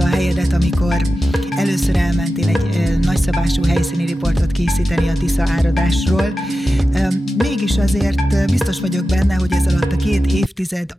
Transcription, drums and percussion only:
0.01 open hi-hat medium
0.01 shaker soft
0.13 kick loud
0.13 cross-stick loud
0.13 shaker soft
0.31 open hi-hat soft
0.31 shaker soft
0.45 shaker medium
0.62 open hi-hat medium
0.62 shaker soft
0.73 kick loud
0.73 shaker soft
0.92 open hi-hat soft
0.92 low woodblock medium
0.92 shaker soft
1.05 shaker medium
1.22 open hi-hat medium
1.22 shaker soft
1.34 kick loud
1.34 cross-stick medium
1.34 shaker soft
1.52 open hi-hat soft
1.52 low woodblock medium
1.52 shaker soft
1.65 shaker medium
1.82 open hi-hat medium
1.82 shaker soft
1.95 kick loud
1.95 shaker soft
2.12 open hi-hat soft
2.12 shaker soft
2.26 shaker medium
2.43 open hi-hat medium
2.43 shaker soft
2.55 kick loud
2.55 cross-stick loud
2.55 shaker soft
2.73 open hi-hat soft
2.73 shaker soft
2.86 shaker medium
3.03 open hi-hat medium
3.03 shaker soft
3.16 kick loud
3.16 shaker soft
3.33 open hi-hat soft
3.33 low woodblock medium
3.33 shaker soft
3.47 shaker medium
3.64 open hi-hat medium
3.64 shaker soft
3.76 kick loud
3.76 cross-stick medium
3.76 shaker soft
3.95 open hi-hat soft
4.08 shaker medium
4.25 open hi-hat medium
4.25 shaker soft
4.37 kick loud
4.37 shaker soft
4.55 open hi-hat soft
4.55 shaker soft
4.68 low woodblock medium
4.68 shaker medium
4.85 open hi-hat medium
4.85 shaker soft
4.98 kick loud
4.98 cross-stick medium
4.98 shaker soft
5.16 open hi-hat soft
5.16 shaker soft
5.29 shaker medium
5.47 open hi-hat medium
5.47 shaker soft
5.58 kick medium
5.58 shaker soft
5.77 open hi-hat soft
5.77 low woodblock medium
5.77 shaker soft
5.90 shaker medium
6.07 open hi-hat medium
6.07 shaker soft
6.19 kick loud
6.19 cross-stick medium
6.19 shaker soft
6.37 open hi-hat soft
6.37 low woodblock medium
6.37 shaker soft
6.50 shaker medium
6.67 open hi-hat medium
6.67 shaker soft
6.79 kick loud
6.79 shaker soft
6.97 open hi-hat soft
6.97 shaker soft
7.11 shaker medium
7.28 open hi-hat medium
7.28 shaker soft
7.40 kick loud
7.40 cross-stick loud
7.40 shaker soft
7.58 open hi-hat soft
7.58 shaker soft
7.71 shaker medium
7.88 open hi-hat medium
7.88 shaker soft
8.01 kick loud
8.01 shaker soft
8.18 open hi-hat soft
8.18 low woodblock medium
8.18 shaker soft
8.32 shaker medium
8.49 open hi-hat medium
8.49 shaker soft
8.61 kick loud
8.61 cross-stick medium
8.61 shaker soft
8.78 open hi-hat soft
8.92 shaker medium
9.09 open hi-hat medium
9.09 shaker soft
9.22 kick loud
9.22 shaker soft
9.40 open hi-hat soft
9.40 shaker soft
9.52 low woodblock medium
9.52 shaker medium
9.70 open hi-hat medium
9.70 shaker soft
9.82 kick loud
9.82 cross-stick loud
9.82 shaker soft
10.00 open hi-hat soft
10.00 shaker soft
10.13 shaker medium
10.30 open hi-hat medium
10.30 shaker soft
10.43 kick loud

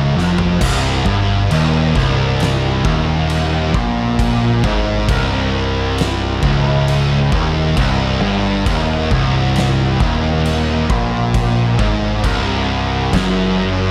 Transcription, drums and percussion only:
0.19 snare medium
0.38 floor tom medium
0.61 kick loud
0.61 crash loud
0.61 crash medium
1.06 kick loud
1.51 crash medium
1.96 kick loud
1.96 snare soft
2.40 snare loud
2.40 crash medium
2.85 kick loud
3.30 crash medium
3.74 kick loud
4.19 kick loud
4.19 crash medium
4.64 kick loud
5.09 kick loud
5.09 crash medium
5.98 snare loud
5.98 crash medium
6.43 kick loud
6.88 crash medium
7.32 kick loud
7.77 kick loud
7.77 crash medium
8.66 kick loud
8.66 crash medium
9.11 kick loud
9.56 snare loud
9.56 crash medium
10.00 kick loud
10.45 crash medium
10.90 kick loud
11.34 kick loud
11.34 crash medium
11.79 kick loud
12.24 kick loud
12.24 crash medium
13.13 kick loud
13.13 snare loud
13.13 crash medium

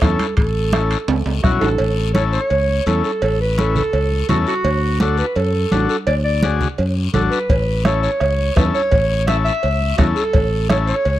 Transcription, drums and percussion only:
0.02 bombo low medium
0.02 bombo rim medium
0.02 high conga medium
0.02 high timbale medium
0.02 low timbale medium
0.02 short guiro medium
0.19 high conga medium
0.19 high timbale medium
0.19 short guiro medium
0.37 bombo low medium
0.37 high conga soft
0.37 high timbale medium
0.37 long guiro medium
0.73 bombo rim medium
0.73 high conga medium
0.73 high timbale medium
0.73 short guiro medium
0.91 high timbale medium
0.91 short guiro medium
1.08 high timbale loud
1.08 long guiro medium
1.26 high conga soft
1.26 high timbale medium
1.44 bombo low medium
1.44 bombo rim medium
1.44 high conga medium
1.44 short guiro medium
1.61 high conga medium
1.61 low timbale loud
1.61 short guiro medium
1.78 cowbell loud
1.78 high conga soft
1.78 long guiro medium
2.15 cowbell medium
2.15 high conga medium
2.15 short guiro medium
2.33 short guiro medium
2.50 cowbell medium
2.50 long guiro medium
2.68 high conga soft
2.86 cowbell medium
2.86 high conga medium
2.86 short guiro medium
3.04 short guiro medium
3.22 cowbell loud
3.22 high conga soft
3.22 long guiro medium
3.58 cowbell medium
3.58 high conga medium
3.58 short guiro medium
3.76 low conga medium
3.76 short guiro medium
3.93 cowbell medium
3.93 long guiro medium
4.11 high conga soft
4.29 cowbell medium
4.29 high conga medium
4.29 low conga medium
4.29 short guiro medium
4.47 short guiro medium
4.64 cowbell loud
4.64 high conga soft
4.64 long guiro medium
5.00 cowbell medium
5.00 high conga medium
5.00 short guiro medium
5.17 short guiro medium
5.36 cowbell medium
5.36 long guiro medium
5.54 high conga soft
5.72 cowbell medium
5.72 high conga medium
5.72 low timbale medium
5.72 short guiro medium
5.89 short guiro medium
6.07 cowbell loud
6.07 high conga soft
6.07 long guiro medium
6.43 cowbell medium
6.43 high conga medium
6.43 short guiro medium
6.61 low conga medium
6.61 short guiro medium
6.78 cowbell medium
6.78 long guiro medium
6.97 high conga soft
7.14 cowbell medium
7.14 high conga medium
7.14 low conga medium
7.14 short guiro medium
7.32 short guiro medium
7.49 bombo low medium
7.49 cowbell loud
7.49 high conga soft
7.49 long guiro medium
7.85 bombo rim medium
7.85 cowbell medium
7.85 high conga medium
7.85 short guiro medium
8.03 short guiro medium
8.20 bombo rim medium
8.20 cowbell medium
8.20 long guiro medium
8.39 high conga soft
8.56 bombo low medium
8.56 bombo rim medium
8.56 cowbell medium
8.56 high conga medium
8.56 low timbale medium
8.56 short guiro medium
8.75 short guiro medium
8.92 bombo low medium
8.92 cowbell loud
8.92 high conga soft
8.92 long guiro medium
9.28 bombo rim medium
9.28 cowbell medium
9.28 high conga medium
9.28 short guiro medium
9.46 short guiro medium
9.63 cowbell medium
9.63 long guiro medium
9.81 high conga soft
9.98 bombo low medium
9.98 bombo rim medium
9.98 cowbell medium
9.98 high conga medium
9.98 low conga medium
9.98 short guiro medium
10.16 short guiro medium
10.33 bombo low medium
10.33 cowbell loud
10.33 high conga soft
10.33 long guiro medium
10.70 bombo rim medium
10.70 cowbell medium
10.70 high conga medium
10.70 short guiro medium
10.87 short guiro medium
11.05 cowbell medium
11.05 long guiro medium

